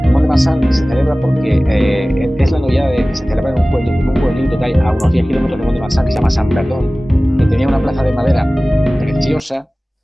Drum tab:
HH |xxxxxxxxxxxxxxxx|xxxxxxxxxxxxxxxx|xxxxxxxxxxxxxxxx|xxxxxxxxxxxxxxxx|
SD |----o-------o---|----o-------o---|----o-------o---|----o-------o---|
BD |o-o-------o-----|o-o-----o-------|o-o-----o-o-----|o-o-----o-------|